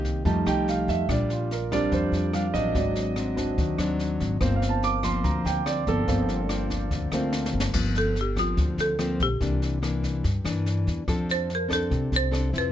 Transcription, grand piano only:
Already playing: D#3 A#3
0.25 G3 A3 D#4 A5
0.47 G5
0.69 F5
0.89 E5
1.12 D5
1.32 F4
1.52 A#4
1.71 G3 C4 D4 D5
1.94 C5
2.34 F5
2.54 D#5
2.75 F#3 C4 D5
3.36 F#3 C4 D4
4.41 F3 A#3 C4 C5
4.56 F5
4.69 A5
4.84 D6
5.04 C6
5.24 A#5
5.46 G5
5.67 D5
5.89 A4
6.07 F3 A#3 C4
7.13 F3 A3 A#3 C4

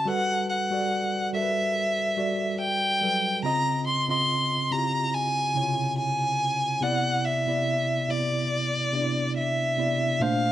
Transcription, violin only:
0.08 F#5
0.50 F#5
1.34 E5
2.61 G5
3.45 A#5
3.87 C6
4.10 C6
4.72 A#5
5.14 G#5
5.98 G#5
6.83 F#5
7.25 E5
8.10 D5
9.37 E5
10.21 F5

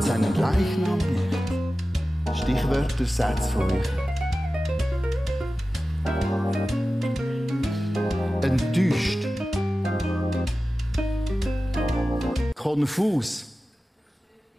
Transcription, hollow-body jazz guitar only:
0.08 F3 F4
0.39 G3 G4
0.55 F#3 F#4
0.86 G#3 G#4
1.02 A#3 A#4
1.34 B3 B4
1.50 C4 C5
3.61 C#5
3.74 A#4
3.87 B4
3.98 C#5
4.08 F5
4.21 F#5
4.33 G5
4.46 F5
4.54 D#5
4.69 C5
4.80 C#5
4.92 F4
5.04 A#4
5.18 C#5
5.28 C5
5.40 F4
6.08 E4 E5
6.24 F4 F5
6.55 D#4 D#5
6.72 C#4 C#5
7.03 C4 C5
7.18 A#3 A#4
7.50 C#3 C#4
7.65 E3 E4
7.96 G#3 G#4
8.13 G3 G4
8.44 C3 C4
8.60 D#3 D#4
8.91 G3 G4
9.08 G#3 G#4
9.23 C4 C5
9.40 D#4 D#5
9.56 G4 G5
9.86 F4 F5
10.03 D#4 D#5
10.34 C4 C5
10.98 D#4 D#5
11.29 G3 G4
11.45 C4 C5
11.77 D#4 D#5
11.93 D4 D5
12.23 C4 C5
12.39 A#3 A#4

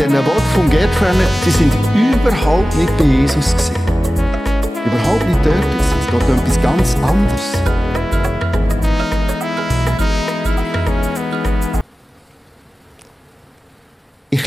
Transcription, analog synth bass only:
0.38 B1
0.67 E1
1.13 F#1
1.54 G#1
2.59 E1
2.88 G#1
3.00 C#2
3.46 E2
3.87 E2
5.04 G#1
5.33 C#2
5.79 C#2
6.20 E2
6.79 B1
6.96 C#2
7.25 B1
7.54 B1
7.66 E1
8.12 F#1
8.53 G#1
9.70 B1

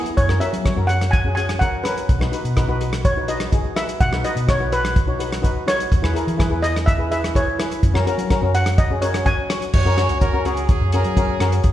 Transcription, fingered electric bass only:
0.17 F#2
0.53 F#3
0.77 F#2
2.09 B1
2.44 B2
2.69 B1
4.00 B1
4.36 B2
4.59 B1
5.91 E2
6.27 E3
6.51 E2
7.83 F#2
8.18 F#3
8.42 F#2
9.74 F#2
10.09 C#2
10.45 C#2
10.81 F#2
11.05 F#3
11.40 F#2
11.64 F#2

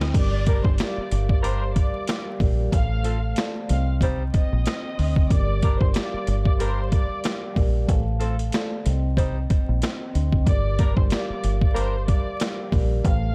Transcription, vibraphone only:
Already playing: C4 C5 D#5 G5
0.13 G3 G4 A#4 D5
0.77 G3 G4 A#4 E5
0.87 F5
2.38 G3 G4 A#4 D5
2.71 A3 A4 C5 F5
3.35 A3 A4 C5 D5
3.69 C4 C5 D#5
4.96 C4 C5 D#5 G5
5.29 G3 G4 A#4 D5
5.94 G3 G4 A#4 E5
6.03 F5
7.54 G3 G4 A#4 D5
7.87 A3 A4 C5 F5
8.51 A3 A4 C5 D5
8.85 C4 C5 D#5 G5
10.11 C4 C5 D#5 G5
10.45 G3 G4 A#4 D5
11.09 G3 G4 A#4 E5
11.19 F5
12.70 G3 G4 A#4 D5
13.03 A3 A4 C5 F5

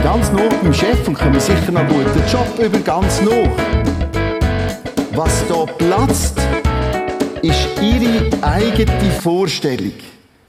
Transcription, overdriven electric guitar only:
Already playing: G4 A#4 E5
0.06 G#4 B4
0.38 muted overdriven electric guitar stroke
0.51 muted overdriven electric guitar stroke
0.66 muted overdriven electric guitar stroke
0.78 G#4 B4 E5
0.93 muted overdriven electric guitar stroke
1.05 muted overdriven electric guitar stroke
1.20 muted overdriven electric guitar stroke
1.33 G#4 B4 E5
1.48 muted overdriven electric guitar stroke
1.62 muted overdriven electric guitar stroke
1.76 muted overdriven electric guitar stroke
1.89 G#4 B4 E5
2.04 muted overdriven electric guitar stroke
2.17 A4 B4 E5
2.61 muted overdriven electric guitar stroke
2.73 muted overdriven electric guitar stroke
2.89 muted overdriven electric guitar stroke
3.02 A4 B4 E5
3.17 muted overdriven electric guitar stroke
3.30 muted overdriven electric guitar stroke
3.45 muted overdriven electric guitar stroke
3.58 A4 B4 E5
3.73 muted overdriven electric guitar stroke
3.87 muted overdriven electric guitar stroke
4.01 muted overdriven electric guitar stroke
4.14 A4 B4 E5
4.30 muted overdriven electric guitar stroke
4.42 A4 B4 E5
4.86 muted overdriven electric guitar stroke
4.99 muted overdriven electric guitar stroke
5.14 muted overdriven electric guitar stroke
5.26 A4 B4 E5
5.42 muted overdriven electric guitar stroke
5.54 muted overdriven electric guitar stroke
5.68 muted overdriven electric guitar stroke
5.80 A4 B4 E5
5.95 muted overdriven electric guitar stroke
6.08 muted overdriven electric guitar stroke
6.24 muted overdriven electric guitar stroke
6.37 A4 B4 E5
6.51 muted overdriven electric guitar stroke
6.65 A4 C#5 D#5
7.08 muted overdriven electric guitar stroke
7.21 muted overdriven electric guitar stroke
7.36 muted overdriven electric guitar stroke
7.49 A4 C#5 D#5
7.64 muted overdriven electric guitar stroke
7.77 muted overdriven electric guitar stroke
7.92 muted overdriven electric guitar stroke
8.04 A4 C#5 D#5
8.20 muted overdriven electric guitar stroke
8.33 muted overdriven electric guitar stroke
8.47 muted overdriven electric guitar stroke
8.60 A4 C#5 D#5
8.75 muted overdriven electric guitar stroke
8.87 A4 C#5 D#5

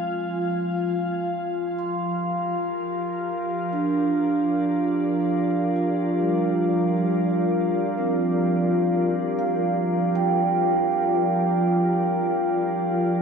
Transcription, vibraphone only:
1.79 C6
3.73 D4
5.76 F4
6.21 G3
6.98 G3
7.98 C4
9.39 F5
10.15 G5

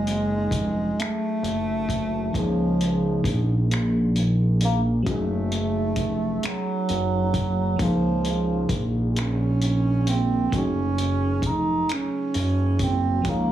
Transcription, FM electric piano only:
Already playing: F#3 C#4 D#4 G#4
2.31 D#3 A#3
2.35 F3 C#4 D#4 G#4
5.03 F#3 A3
5.07 C#4 D#4 G#4
7.76 F3 A#3
7.81 C#3 D#4 G#4
10.50 C#3 F#3 A3
10.56 D#4 G#4
13.22 F3 A#3 C#4
13.28 D#4 G#4

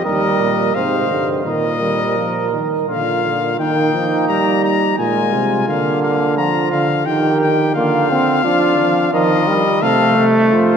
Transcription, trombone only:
0.06 G3
0.76 C3
1.11 D3
1.46 D#3
1.82 G3
2.17 F3
2.53 D#3
2.89 D3
3.24 D3
3.59 A#3
4.99 G#3
5.69 A#3
6.38 F3
7.08 D#3
7.76 A#3
8.11 C4
8.45 D4
9.14 F3
9.48 G3
9.83 A3

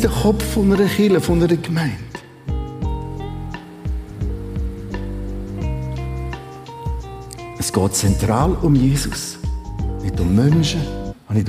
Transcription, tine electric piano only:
0.01 C3 C4 D#4
0.05 A#4
2.47 C3 C4 D#4 A#4
2.80 F3 D#4 G#4 G5
4.19 G3 D4 F4 G#4
4.30 A#4
4.90 G3 D4 F4 B4
5.24 G3 D4 F4 G4
5.60 C3 C4 D#4 A#4
8.05 C3 C4 D#4 A#4
8.37 F3 D#4 G4
8.41 G#4
9.46 A#5
9.65 G#5
9.79 G3 D4 F4 G#4 G5
9.89 A#4
10.15 F5
10.49 G3 D4 F4 F5
10.53 B4
10.70 D5
10.83 G3 D4 F4 B4

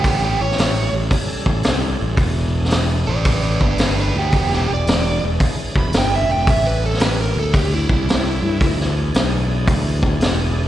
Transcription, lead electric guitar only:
0.07 B3 G4
0.24 B3 G4
0.41 C#5
3.07 B4 D5
3.26 B4 D5
3.43 B4 D5
3.62 D4 B4
3.80 D4 B4
4.00 D4 B4
4.18 B3 G4
4.35 B3 G4
4.55 B3 G4
4.74 D5
5.79 B5
5.98 G5
6.16 E5
6.32 G5
6.50 E5
6.67 B4
6.86 A4
7.03 B4
7.21 A#4
7.40 A4
7.54 G4
7.74 E4

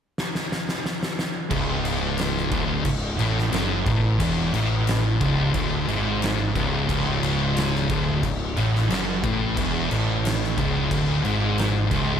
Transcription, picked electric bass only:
1.51 C#1
2.51 D1
2.85 C#1
3.19 A1
3.53 F#1
3.87 A1
4.21 E1
4.54 A1
5.21 C#1
5.55 D1
5.88 G#1
6.56 C#1
6.90 C#1
7.90 D1
8.23 C#1
8.58 A1
8.91 F#1
9.24 A1
9.57 E1
9.92 A1
10.58 C#1
10.91 D1
11.25 G#1
11.92 C#1

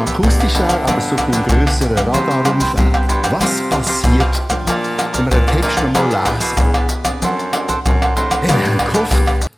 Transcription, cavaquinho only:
0.06 D4 G4 B4 E5
0.39 G4 B4 E5
0.54 D4 G4 B4 E5
0.70 G4 B4 E5
0.87 D4 G4 B4 E5
1.19 D4 G4 B4 E5
1.34 D4 G4 B4 E5
1.67 G4 B4 E5
1.96 G4 B4 E5
2.13 E4 B4 C5 G5
2.44 E4 B4 C5 G5
2.61 E4 B4 C5 G5
2.95 B4 C5 G5
3.09 E4 B4 C5 G5
3.24 B4 C5 G5
3.41 F4 G4 C5 F5
3.73 F4 G4 C5 F5
3.88 F4 G4 C5 F5
4.21 G4 C5 F5
4.50 G4 C5 F5
4.68 A#4 D5 F5 A5
4.97 A#4 D5 F5 A5
5.13 A#4 D5 F5 A5
5.48 D5 F5 A5
5.62 A#4 D5 F5 A5
5.78 D5 F5 A5
5.95 E4 G#4 B4 D5
6.26 E4 G#4 B4 D5
6.42 E4 G#4 B4 D5
6.75 G#4 B4 D5
7.04 G#4 B4 D5
7.23 D4 A4 C5 F#5
7.53 D4 A4 C5 F#5
7.68 D4 A4 C5 F#5
8.02 A4 C5 F#5
8.16 D4 A4 C5 F#5
8.31 A4 C5 F#5
8.48 D4 G4 B4 D5
8.80 D4 G4 B4 D5
8.95 D4 G4 B4 D5
9.29 G4 B4 D5

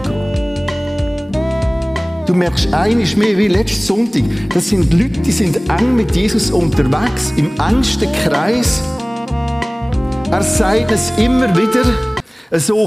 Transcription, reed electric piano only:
0.00 G3 A#3 D4
0.06 F4 G#4
0.15 A4
1.28 G3 A#3 C4
1.34 D#4 G4
1.41 E4
2.56 F3 G3 C4
2.62 G#3 D#4 G4
4.17 F3 G3 C4 D#4
4.21 G#3 F4
5.11 F#3 A#3
5.15 C#4 D#4
5.19 F4
5.47 F4
5.66 F#4
5.79 G#4
5.97 A#4
6.11 G#4
6.29 F#4
6.39 G#3 A#3 C4
6.45 D#4 F#4
7.66 G#3 C4
7.70 C#3 D#4
7.74 F4
9.92 G#3 C4 D#4 F4
9.96 G4
10.22 G3 A3
10.26 C4 D#4 F4

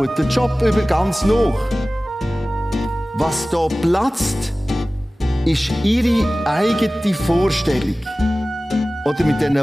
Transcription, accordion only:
0.07 D#5
0.58 D#5
1.23 D5
1.56 C5
2.06 A#4
6.05 C5
6.23 D#5
7.06 D5
8.06 F#5
9.04 G5
9.22 F#5

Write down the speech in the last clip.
guten Job über ganz nah. Was da platzt, ist ihre eigene Vorstellung. Oder mit den